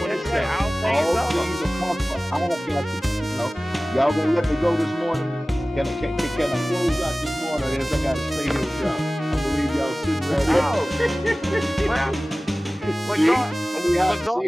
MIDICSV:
0, 0, Header, 1, 7, 480
1, 0, Start_track
1, 0, Tempo, 698487
1, 414, Time_signature, 7, 3, 24, 8
1, 9804, End_track
2, 0, Start_track
2, 0, Title_t, "Trumpet"
2, 0, Program_c, 0, 56
2, 47, Note_on_c, 0, 72, 84
2, 160, Note_off_c, 0, 72, 0
2, 164, Note_on_c, 0, 70, 86
2, 278, Note_on_c, 0, 73, 96
2, 288, Note_off_c, 0, 70, 0
2, 636, Note_off_c, 0, 73, 0
2, 640, Note_on_c, 0, 70, 93
2, 1114, Note_on_c, 0, 72, 92
2, 1124, Note_off_c, 0, 70, 0
2, 1356, Note_on_c, 0, 73, 88
2, 1366, Note_off_c, 0, 72, 0
2, 1479, Note_on_c, 0, 70, 83
2, 1490, Note_off_c, 0, 73, 0
2, 1592, Note_off_c, 0, 70, 0
2, 1596, Note_on_c, 0, 72, 78
2, 1710, Note_off_c, 0, 72, 0
2, 1714, Note_on_c, 0, 70, 83
2, 1841, Note_on_c, 0, 68, 81
2, 1851, Note_off_c, 0, 70, 0
2, 1953, Note_on_c, 0, 70, 82
2, 1964, Note_off_c, 0, 68, 0
2, 2070, Note_off_c, 0, 70, 0
2, 2074, Note_on_c, 0, 72, 90
2, 2203, Note_on_c, 0, 70, 83
2, 2213, Note_off_c, 0, 72, 0
2, 2434, Note_off_c, 0, 70, 0
2, 2438, Note_on_c, 0, 66, 82
2, 2796, Note_on_c, 0, 68, 83
2, 2807, Note_off_c, 0, 66, 0
2, 2921, Note_on_c, 0, 65, 75
2, 2931, Note_off_c, 0, 68, 0
2, 3037, Note_off_c, 0, 65, 0
2, 3041, Note_on_c, 0, 66, 77
2, 3740, Note_off_c, 0, 66, 0
2, 4249, Note_on_c, 0, 71, 94
2, 4379, Note_on_c, 0, 75, 92
2, 4389, Note_off_c, 0, 71, 0
2, 4494, Note_on_c, 0, 74, 96
2, 4505, Note_off_c, 0, 75, 0
2, 4614, Note_on_c, 0, 73, 97
2, 4624, Note_off_c, 0, 74, 0
2, 4735, Note_on_c, 0, 75, 105
2, 4746, Note_off_c, 0, 73, 0
2, 4975, Note_off_c, 0, 75, 0
2, 4988, Note_on_c, 0, 77, 101
2, 5225, Note_on_c, 0, 73, 94
2, 5235, Note_off_c, 0, 77, 0
2, 5339, Note_off_c, 0, 73, 0
2, 5352, Note_on_c, 0, 72, 100
2, 5567, Note_off_c, 0, 72, 0
2, 5590, Note_on_c, 0, 73, 90
2, 5694, Note_off_c, 0, 73, 0
2, 5708, Note_on_c, 0, 75, 100
2, 5825, Note_on_c, 0, 72, 90
2, 5835, Note_off_c, 0, 75, 0
2, 5945, Note_on_c, 0, 70, 91
2, 5955, Note_off_c, 0, 72, 0
2, 6066, Note_on_c, 0, 68, 89
2, 6077, Note_off_c, 0, 70, 0
2, 6317, Note_on_c, 0, 66, 81
2, 6327, Note_off_c, 0, 68, 0
2, 6425, Note_off_c, 0, 66, 0
2, 6433, Note_on_c, 0, 68, 89
2, 6661, Note_on_c, 0, 70, 80
2, 6671, Note_off_c, 0, 68, 0
2, 6901, Note_on_c, 0, 68, 83
2, 6912, Note_off_c, 0, 70, 0
2, 7013, Note_off_c, 0, 68, 0
2, 7017, Note_on_c, 0, 66, 86
2, 7127, Note_off_c, 0, 66, 0
2, 7140, Note_on_c, 0, 70, 90
2, 7380, Note_on_c, 0, 72, 92
2, 7390, Note_off_c, 0, 70, 0
2, 7671, Note_off_c, 0, 72, 0
2, 7860, Note_on_c, 0, 73, 90
2, 8309, Note_off_c, 0, 73, 0
2, 8811, Note_on_c, 0, 68, 94
2, 9289, Note_on_c, 0, 72, 99
2, 9300, Note_off_c, 0, 68, 0
2, 9764, Note_on_c, 0, 70, 90
2, 9774, Note_off_c, 0, 72, 0
2, 9804, Note_off_c, 0, 70, 0
2, 9804, End_track
3, 0, Start_track
3, 0, Title_t, "Alto saxophone"
3, 0, Program_c, 1, 65
3, 0, Note_on_c, 1, 68, 119
3, 413, Note_on_c, 1, 66, 108
3, 423, Note_off_c, 1, 68, 0
3, 1853, Note_off_c, 1, 66, 0
3, 2093, Note_on_c, 1, 63, 112
3, 3746, Note_off_c, 1, 63, 0
3, 3771, Note_on_c, 1, 65, 123
3, 5239, Note_off_c, 1, 65, 0
3, 5450, Note_on_c, 1, 63, 121
3, 7104, Note_off_c, 1, 63, 0
3, 7121, Note_on_c, 1, 61, 104
3, 8095, Note_on_c, 1, 58, 77
3, 8105, Note_off_c, 1, 61, 0
3, 8575, Note_off_c, 1, 58, 0
3, 8814, Note_on_c, 1, 63, 113
3, 9804, Note_off_c, 1, 63, 0
3, 9804, End_track
4, 0, Start_track
4, 0, Title_t, "Tine electric piano"
4, 0, Program_c, 2, 4
4, 0, Note_on_c, 2, 63, 76
4, 113, Note_off_c, 2, 63, 0
4, 171, Note_on_c, 2, 68, 76
4, 351, Note_off_c, 2, 68, 0
4, 414, Note_on_c, 2, 61, 82
4, 770, Note_off_c, 2, 61, 0
4, 892, Note_on_c, 2, 63, 81
4, 1071, Note_off_c, 2, 63, 0
4, 1134, Note_on_c, 2, 61, 78
4, 1490, Note_off_c, 2, 61, 0
4, 1611, Note_on_c, 2, 61, 73
4, 1790, Note_off_c, 2, 61, 0
4, 1856, Note_on_c, 2, 66, 67
4, 2033, Note_off_c, 2, 66, 0
4, 2097, Note_on_c, 2, 63, 84
4, 2452, Note_off_c, 2, 63, 0
4, 2576, Note_on_c, 2, 77, 81
4, 2754, Note_off_c, 2, 77, 0
4, 2814, Note_on_c, 2, 63, 77
4, 3170, Note_off_c, 2, 63, 0
4, 3292, Note_on_c, 2, 63, 78
4, 3471, Note_off_c, 2, 63, 0
4, 3533, Note_on_c, 2, 68, 70
4, 3712, Note_off_c, 2, 68, 0
4, 3772, Note_on_c, 2, 63, 80
4, 4129, Note_off_c, 2, 63, 0
4, 4254, Note_on_c, 2, 65, 88
4, 4432, Note_off_c, 2, 65, 0
4, 4494, Note_on_c, 2, 63, 79
4, 4850, Note_off_c, 2, 63, 0
4, 4976, Note_on_c, 2, 63, 79
4, 5153, Note_off_c, 2, 63, 0
4, 5215, Note_on_c, 2, 68, 73
4, 5393, Note_off_c, 2, 68, 0
4, 5455, Note_on_c, 2, 63, 87
4, 5811, Note_off_c, 2, 63, 0
4, 5932, Note_on_c, 2, 65, 80
4, 6111, Note_off_c, 2, 65, 0
4, 6172, Note_on_c, 2, 63, 87
4, 6529, Note_off_c, 2, 63, 0
4, 6647, Note_on_c, 2, 63, 81
4, 6828, Note_off_c, 2, 63, 0
4, 6888, Note_on_c, 2, 68, 78
4, 7068, Note_off_c, 2, 68, 0
4, 7126, Note_on_c, 2, 63, 84
4, 7485, Note_off_c, 2, 63, 0
4, 7606, Note_on_c, 2, 65, 88
4, 7787, Note_off_c, 2, 65, 0
4, 7849, Note_on_c, 2, 63, 79
4, 8207, Note_off_c, 2, 63, 0
4, 8331, Note_on_c, 2, 63, 80
4, 8510, Note_off_c, 2, 63, 0
4, 8570, Note_on_c, 2, 67, 78
4, 8750, Note_off_c, 2, 67, 0
4, 8813, Note_on_c, 2, 65, 77
4, 9171, Note_off_c, 2, 65, 0
4, 9294, Note_on_c, 2, 63, 75
4, 9651, Note_off_c, 2, 63, 0
4, 9779, Note_on_c, 2, 60, 77
4, 9804, Note_off_c, 2, 60, 0
4, 9804, End_track
5, 0, Start_track
5, 0, Title_t, "Tonewheel organ"
5, 0, Program_c, 3, 16
5, 0, Note_on_c, 3, 51, 76
5, 0, Note_on_c, 3, 58, 68
5, 0, Note_on_c, 3, 66, 79
5, 389, Note_off_c, 3, 51, 0
5, 391, Note_off_c, 3, 58, 0
5, 393, Note_off_c, 3, 66, 0
5, 411, Note_on_c, 3, 54, 63
5, 419, Note_on_c, 3, 61, 54
5, 420, Note_on_c, 3, 70, 69
5, 2065, Note_off_c, 3, 54, 0
5, 2069, Note_off_c, 3, 61, 0
5, 2069, Note_off_c, 3, 70, 0
5, 2086, Note_on_c, 3, 56, 63
5, 2091, Note_on_c, 3, 63, 59
5, 2096, Note_on_c, 3, 72, 70
5, 3742, Note_off_c, 3, 56, 0
5, 3745, Note_off_c, 3, 63, 0
5, 3747, Note_off_c, 3, 72, 0
5, 3758, Note_on_c, 3, 59, 76
5, 3765, Note_on_c, 3, 54, 67
5, 3770, Note_on_c, 3, 63, 82
5, 5418, Note_off_c, 3, 59, 0
5, 5422, Note_off_c, 3, 54, 0
5, 5424, Note_off_c, 3, 63, 0
5, 5445, Note_on_c, 3, 51, 65
5, 5450, Note_on_c, 3, 58, 61
5, 5456, Note_on_c, 3, 66, 68
5, 7102, Note_off_c, 3, 51, 0
5, 7104, Note_off_c, 3, 58, 0
5, 7107, Note_off_c, 3, 66, 0
5, 7124, Note_on_c, 3, 66, 69
5, 7131, Note_on_c, 3, 61, 59
5, 7136, Note_on_c, 3, 70, 73
5, 8070, Note_off_c, 3, 66, 0
5, 8073, Note_off_c, 3, 61, 0
5, 8076, Note_off_c, 3, 70, 0
5, 8091, Note_on_c, 3, 51, 67
5, 8093, Note_on_c, 3, 61, 63
5, 8099, Note_on_c, 3, 67, 72
5, 8809, Note_on_c, 3, 56, 58
5, 8812, Note_on_c, 3, 63, 51
5, 8813, Note_off_c, 3, 51, 0
5, 8814, Note_off_c, 3, 61, 0
5, 8817, Note_off_c, 3, 67, 0
5, 8818, Note_on_c, 3, 72, 67
5, 9804, Note_off_c, 3, 56, 0
5, 9804, Note_off_c, 3, 63, 0
5, 9804, Note_off_c, 3, 72, 0
5, 9804, End_track
6, 0, Start_track
6, 0, Title_t, "Fingered electric bass"
6, 0, Program_c, 4, 33
6, 174, Note_on_c, 4, 37, 84
6, 365, Note_off_c, 4, 37, 0
6, 415, Note_on_c, 4, 42, 88
6, 701, Note_off_c, 4, 42, 0
6, 773, Note_on_c, 4, 39, 81
6, 1060, Note_off_c, 4, 39, 0
6, 1133, Note_on_c, 4, 54, 83
6, 1420, Note_off_c, 4, 54, 0
6, 1492, Note_on_c, 4, 42, 81
6, 1684, Note_off_c, 4, 42, 0
6, 1850, Note_on_c, 4, 42, 78
6, 2043, Note_off_c, 4, 42, 0
6, 2092, Note_on_c, 4, 44, 89
6, 2379, Note_off_c, 4, 44, 0
6, 2453, Note_on_c, 4, 41, 81
6, 2740, Note_off_c, 4, 41, 0
6, 2818, Note_on_c, 4, 44, 85
6, 3103, Note_off_c, 4, 44, 0
6, 3173, Note_on_c, 4, 44, 83
6, 3365, Note_off_c, 4, 44, 0
6, 3530, Note_on_c, 4, 48, 86
6, 3722, Note_off_c, 4, 48, 0
6, 3772, Note_on_c, 4, 35, 92
6, 4059, Note_off_c, 4, 35, 0
6, 4126, Note_on_c, 4, 32, 78
6, 4415, Note_off_c, 4, 32, 0
6, 4487, Note_on_c, 4, 47, 87
6, 4776, Note_off_c, 4, 47, 0
6, 4845, Note_on_c, 4, 35, 80
6, 5040, Note_off_c, 4, 35, 0
6, 5207, Note_on_c, 4, 34, 88
6, 5401, Note_off_c, 4, 34, 0
6, 5450, Note_on_c, 4, 39, 93
6, 5738, Note_off_c, 4, 39, 0
6, 5816, Note_on_c, 4, 36, 79
6, 6101, Note_off_c, 4, 36, 0
6, 6175, Note_on_c, 4, 51, 88
6, 6461, Note_off_c, 4, 51, 0
6, 6538, Note_on_c, 4, 39, 89
6, 6727, Note_off_c, 4, 39, 0
6, 6899, Note_on_c, 4, 42, 88
6, 7088, Note_off_c, 4, 42, 0
6, 7134, Note_on_c, 4, 42, 101
6, 7420, Note_off_c, 4, 42, 0
6, 7498, Note_on_c, 4, 39, 85
6, 7783, Note_off_c, 4, 39, 0
6, 7857, Note_on_c, 4, 41, 87
6, 8047, Note_off_c, 4, 41, 0
6, 8094, Note_on_c, 4, 39, 103
6, 8190, Note_off_c, 4, 39, 0
6, 8219, Note_on_c, 4, 39, 83
6, 8408, Note_off_c, 4, 39, 0
6, 8579, Note_on_c, 4, 43, 89
6, 8768, Note_off_c, 4, 43, 0
6, 8818, Note_on_c, 4, 44, 86
6, 9104, Note_off_c, 4, 44, 0
6, 9175, Note_on_c, 4, 44, 82
6, 9366, Note_off_c, 4, 44, 0
6, 9538, Note_on_c, 4, 39, 80
6, 9804, Note_off_c, 4, 39, 0
6, 9804, End_track
7, 0, Start_track
7, 0, Title_t, "Drums"
7, 172, Note_on_c, 9, 42, 63
7, 241, Note_off_c, 9, 42, 0
7, 413, Note_on_c, 9, 42, 83
7, 414, Note_on_c, 9, 36, 103
7, 482, Note_off_c, 9, 36, 0
7, 482, Note_off_c, 9, 42, 0
7, 654, Note_on_c, 9, 42, 63
7, 723, Note_off_c, 9, 42, 0
7, 893, Note_on_c, 9, 38, 107
7, 893, Note_on_c, 9, 42, 81
7, 962, Note_off_c, 9, 38, 0
7, 962, Note_off_c, 9, 42, 0
7, 1133, Note_on_c, 9, 42, 62
7, 1134, Note_on_c, 9, 36, 75
7, 1201, Note_off_c, 9, 42, 0
7, 1203, Note_off_c, 9, 36, 0
7, 1370, Note_on_c, 9, 42, 80
7, 1373, Note_on_c, 9, 36, 102
7, 1439, Note_off_c, 9, 42, 0
7, 1442, Note_off_c, 9, 36, 0
7, 1613, Note_on_c, 9, 42, 59
7, 1681, Note_off_c, 9, 42, 0
7, 1850, Note_on_c, 9, 42, 60
7, 1919, Note_off_c, 9, 42, 0
7, 2089, Note_on_c, 9, 42, 79
7, 2092, Note_on_c, 9, 36, 108
7, 2158, Note_off_c, 9, 42, 0
7, 2161, Note_off_c, 9, 36, 0
7, 2329, Note_on_c, 9, 42, 54
7, 2398, Note_off_c, 9, 42, 0
7, 2571, Note_on_c, 9, 38, 102
7, 2571, Note_on_c, 9, 42, 83
7, 2640, Note_off_c, 9, 38, 0
7, 2640, Note_off_c, 9, 42, 0
7, 2812, Note_on_c, 9, 42, 54
7, 2880, Note_off_c, 9, 42, 0
7, 3050, Note_on_c, 9, 42, 74
7, 3052, Note_on_c, 9, 36, 104
7, 3118, Note_off_c, 9, 42, 0
7, 3121, Note_off_c, 9, 36, 0
7, 3295, Note_on_c, 9, 42, 55
7, 3363, Note_off_c, 9, 42, 0
7, 3532, Note_on_c, 9, 42, 60
7, 3601, Note_off_c, 9, 42, 0
7, 3773, Note_on_c, 9, 36, 108
7, 3773, Note_on_c, 9, 42, 75
7, 3841, Note_off_c, 9, 42, 0
7, 3842, Note_off_c, 9, 36, 0
7, 4014, Note_on_c, 9, 38, 33
7, 4014, Note_on_c, 9, 42, 57
7, 4083, Note_off_c, 9, 38, 0
7, 4083, Note_off_c, 9, 42, 0
7, 4251, Note_on_c, 9, 38, 108
7, 4251, Note_on_c, 9, 42, 86
7, 4320, Note_off_c, 9, 38, 0
7, 4320, Note_off_c, 9, 42, 0
7, 4493, Note_on_c, 9, 38, 33
7, 4493, Note_on_c, 9, 42, 65
7, 4562, Note_off_c, 9, 38, 0
7, 4562, Note_off_c, 9, 42, 0
7, 4728, Note_on_c, 9, 42, 85
7, 4731, Note_on_c, 9, 36, 98
7, 4797, Note_off_c, 9, 42, 0
7, 4800, Note_off_c, 9, 36, 0
7, 4970, Note_on_c, 9, 42, 62
7, 5039, Note_off_c, 9, 42, 0
7, 5206, Note_on_c, 9, 42, 67
7, 5275, Note_off_c, 9, 42, 0
7, 5448, Note_on_c, 9, 42, 87
7, 5450, Note_on_c, 9, 36, 103
7, 5517, Note_off_c, 9, 42, 0
7, 5519, Note_off_c, 9, 36, 0
7, 5687, Note_on_c, 9, 42, 62
7, 5755, Note_off_c, 9, 42, 0
7, 5928, Note_on_c, 9, 38, 109
7, 5928, Note_on_c, 9, 42, 85
7, 5996, Note_off_c, 9, 38, 0
7, 5996, Note_off_c, 9, 42, 0
7, 6171, Note_on_c, 9, 42, 60
7, 6240, Note_off_c, 9, 42, 0
7, 6412, Note_on_c, 9, 36, 101
7, 6412, Note_on_c, 9, 42, 84
7, 6480, Note_off_c, 9, 42, 0
7, 6481, Note_off_c, 9, 36, 0
7, 6652, Note_on_c, 9, 42, 60
7, 6720, Note_off_c, 9, 42, 0
7, 6891, Note_on_c, 9, 42, 62
7, 6960, Note_off_c, 9, 42, 0
7, 7130, Note_on_c, 9, 42, 76
7, 7132, Note_on_c, 9, 36, 110
7, 7198, Note_off_c, 9, 42, 0
7, 7201, Note_off_c, 9, 36, 0
7, 7373, Note_on_c, 9, 38, 59
7, 7442, Note_off_c, 9, 38, 0
7, 7492, Note_on_c, 9, 38, 56
7, 7561, Note_off_c, 9, 38, 0
7, 7615, Note_on_c, 9, 38, 71
7, 7684, Note_off_c, 9, 38, 0
7, 7736, Note_on_c, 9, 38, 63
7, 7804, Note_off_c, 9, 38, 0
7, 7857, Note_on_c, 9, 38, 77
7, 7925, Note_off_c, 9, 38, 0
7, 7978, Note_on_c, 9, 38, 67
7, 8046, Note_off_c, 9, 38, 0
7, 8093, Note_on_c, 9, 38, 85
7, 8094, Note_on_c, 9, 36, 104
7, 8162, Note_off_c, 9, 36, 0
7, 8162, Note_off_c, 9, 38, 0
7, 8214, Note_on_c, 9, 38, 78
7, 8282, Note_off_c, 9, 38, 0
7, 8337, Note_on_c, 9, 38, 85
7, 8405, Note_off_c, 9, 38, 0
7, 8458, Note_on_c, 9, 38, 89
7, 8526, Note_off_c, 9, 38, 0
7, 8574, Note_on_c, 9, 38, 106
7, 8642, Note_off_c, 9, 38, 0
7, 8693, Note_on_c, 9, 38, 86
7, 8762, Note_off_c, 9, 38, 0
7, 9804, End_track
0, 0, End_of_file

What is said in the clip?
that's right. 27. All things All are. things are possible. I have got to go now. Y'all gonna let me go this morning? Can I can, can, can I close out this morning? Or else I gotta stay here with y'all. I'm gonna leave y'all sitting right here. Oh well, see? God, See how God, see